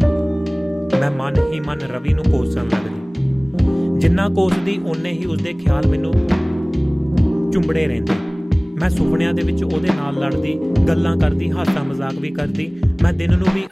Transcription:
Already playing: tine electric piano F3
0.00 upright bass D#2, tine electric piano A#3 D4, upright piano D5, kick, closed hi-hat
0.06 tine electric piano D#4 G4
0.46 closed hi-hat
0.90 upright piano C5, snare, clap, closed hi-hat
1.35 upright piano A#4, kick, closed hi-hat
1.64 upright bass D2, closed hi-hat
1.80 closed hi-hat
2.08 kick
2.23 upright bass D2, tine electric piano F3 A#3 D4, kick, closed hi-hat
2.28 tine electric piano D#4 G4
2.57 snare
2.70 snare, clap, closed hi-hat
3.15 upright bass C2, closed hi-hat
3.54 tine electric piano F3 G#3
3.59 upright bass F2, tine electric piano C4, kick, closed hi-hat
3.64 tine electric piano D#4 G4
4.04 kick, closed hi-hat
4.49 snare, clap, closed hi-hat
4.94 closed hi-hat
5.22 upright bass G2, closed hi-hat
5.39 closed hi-hat
5.66 tine electric piano D#4 C5, kick
5.83 upright bass F2, tine electric piano C4 G#4, kick, closed hi-hat
6.13 tine electric piano G#3 F4, kick, snare
6.27 upright bass E2, tine electric piano E3 G#3 B3, closed hi-hat
6.31 tine electric piano D#4 F#4, snare, clap
6.73 upright bass C#2, closed hi-hat
7.12 tine electric piano F3 A#3
7.17 upright bass D#2, tine electric piano D4, kick, closed hi-hat
7.23 tine electric piano D#4 F#4
7.32 tine electric piano G4
7.63 closed hi-hat
8.07 snare, clap, closed hi-hat
8.51 kick, closed hi-hat
8.80 upright bass D2, closed hi-hat
8.91 tine electric piano F3 G#3
8.97 upright bass F2, tine electric piano C4, closed hi-hat
9.01 tine electric piano D#4 G4
9.41 upright bass D#2, closed hi-hat
9.70 snare, closed hi-hat
9.87 snare, clap, closed hi-hat
10.17 tine electric piano D#4 C5
10.31 upright bass F2, tine electric piano D4 A#4, closed hi-hat
10.62 tine electric piano C4 G#4
10.70 tine electric piano F3 G#3
10.75 upright bass F2, tine electric piano C4, kick, closed hi-hat
10.80 tine electric piano D#4 G4
11.21 kick, closed hi-hat
11.65 snare, clap, closed hi-hat
12.10 closed hi-hat
12.38 upright bass G2, closed hi-hat
12.55 closed hi-hat
12.83 kick
12.99 upright bass F2, kick, closed hi-hat
13.29 kick, snare
13.45 snare, clap, closed hi-hat

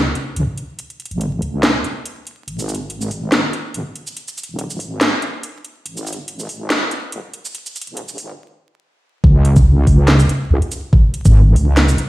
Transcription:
Already playing: wobble bass C#2
0.15 closed hi-hat
0.36 wobble bass C#2, closed hi-hat
0.57 closed hi-hat
0.79 closed hi-hat
0.90 closed hi-hat
1.00 closed hi-hat
1.06 closed hi-hat
1.11 wobble bass G#1, closed hi-hat
1.21 closed hi-hat
1.42 wobble bass C#2, closed hi-hat
1.63 snare, closed hi-hat
1.84 closed hi-hat
2.05 closed hi-hat
2.27 closed hi-hat
2.47 wobble bass G#1, closed hi-hat
2.59 closed hi-hat, shaker
2.69 closed hi-hat, shaker
2.75 closed hi-hat
2.90 closed hi-hat
3.01 shaker
3.11 wobble bass G#1, open hi-hat
3.32 snare, closed hi-hat
3.53 closed hi-hat
3.74 wobble bass G#1, closed hi-hat
3.95 closed hi-hat
4.07 shaker
4.17 closed hi-hat
4.28 closed hi-hat, shaker
4.38 closed hi-hat, shaker
4.43 closed hi-hat
4.49 wobble bass D#1
4.59 closed hi-hat
4.70 shaker
4.80 wobble bass G#1, open hi-hat
5.01 snare, closed hi-hat
5.22 closed hi-hat
5.43 closed hi-hat
5.64 closed hi-hat
5.86 wobble bass G#1, closed hi-hat
5.97 closed hi-hat, shaker
6.07 closed hi-hat, shaker
6.13 closed hi-hat
6.28 closed hi-hat
6.39 shaker
6.49 wobble bass G#1, open hi-hat
6.70 snare, closed hi-hat
6.91 closed hi-hat
7.12 wobble bass G#1, closed hi-hat
7.33 closed hi-hat
7.45 shaker
7.55 closed hi-hat
7.66 closed hi-hat, shaker
7.76 closed hi-hat, shaker
7.81 closed hi-hat
7.87 wobble bass D#1, closed hi-hat
7.97 closed hi-hat
8.08 shaker
8.18 wobble bass G#1, open hi-hat
9.24 wobble bass C#2, kick
9.45 closed hi-hat
9.56 kick, shaker
9.87 wobble bass C#2, kick, open hi-hat
10.08 snare, clap
10.20 shaker
10.29 closed hi-hat
10.50 wobble bass C#2
10.62 closed hi-hat
10.72 closed hi-hat, shaker
10.93 kick
11.14 closed hi-hat
11.25 wobble bass G#1, kick, shaker
11.56 wobble bass C#2, open hi-hat
11.77 snare, clap
11.89 shaker
11.98 closed hi-hat

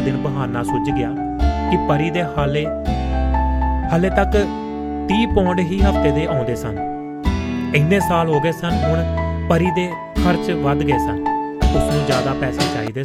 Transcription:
Already playing: upright bass G1, steel-string acoustic guitar G2 D3 G3 B3 D4 G4, felt piano D5
0.68 felt piano A5
0.89 upright bass B1, felt piano G5
1.16 felt piano F#5
1.39 upright bass D2, steel-string acoustic guitar D3 A3 D4 F4, felt piano F5
1.68 felt piano A5
1.89 felt piano G5
2.15 felt piano F5
2.37 upright bass D2, felt piano D5
2.64 felt piano E5
2.85 upright bass C2, steel-string acoustic guitar C3 E3 A3 C4 E4, felt piano F#5
3.13 felt piano G5
3.34 felt piano A5
3.61 felt piano A5
3.83 upright bass C2, felt piano G5
4.04 felt piano E5
4.11 felt piano F#5
4.32 upright bass D2, steel-string acoustic guitar D3 A3 D4 F#4
5.11 felt piano A5
5.30 upright bass F#2
5.46 felt piano A5
5.78 upright bass D2, steel-string acoustic guitar D3 A3 D4 F#4, felt piano F#5
5.94 felt piano E5
6.27 felt piano E5
6.76 felt piano F#5
7.24 steel-string acoustic guitar E2 B2 E3 G3 B3 E4, upright bass E2, felt piano B5
8.00 felt piano A5
8.33 felt piano A5
8.68 upright bass E2, steel-string acoustic guitar E3 A3 C#4 E4, felt piano F#5
8.82 felt piano E5
9.17 felt piano B5
9.65 felt piano A5
9.91 felt piano B5
10.15 upright bass D2, steel-string acoustic guitar D3 A3 D4 F#4
10.91 felt piano A5
11.26 felt piano A5
11.60 upright bass D2, steel-string acoustic guitar D3 A3 D4, five-string banjo D3 F#4, felt piano F#5, kick, ride
11.64 steel-string acoustic guitar F#4
11.74 felt piano E5
11.88 five-string banjo D4, ride
12.09 five-string banjo F#4, felt piano E5, snare, ride
12.57 five-string banjo D4, felt piano F#5, snare, ride

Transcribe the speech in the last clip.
ਦਿਨ ਬਹਾਨਾ ਸੁੱਝ ਗਿਆ ਕਿ ਪਰੀ ਦੇ ਹਾਲੇ ਹਾਲੇ ਤੱਕ 30 ਪੌਂਡ ਹੀ ਹਫ਼ਤੇ ਦੇ ਆਉਂਦੇ ਸਨ। ਇੰਨੇ ਸਾਲ ਹੋ ਗਏ ਸਨ, ਹੁਣ ਪਰੀ ਦੇ ਖਰਚ ਵੱਧ ਗਏ ਸਨ। ਉਸ ਨੂੰ ਜ਼ਿਆਦਾ ਪੈਸੇ ਚਾਹੀਦੇ